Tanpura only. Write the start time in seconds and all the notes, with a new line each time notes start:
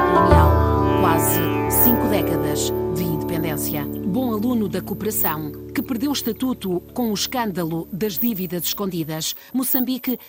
Already playing: D2 A2 D3
0.20 A2
0.30 A2
0.76 D3
1.20 D3
1.65 D2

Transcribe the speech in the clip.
colonial, quase cinco décadas de independência. Bom aluno da cooperação, que perdeu o estatuto com o escândalo das dívidas escondidas, Moçambique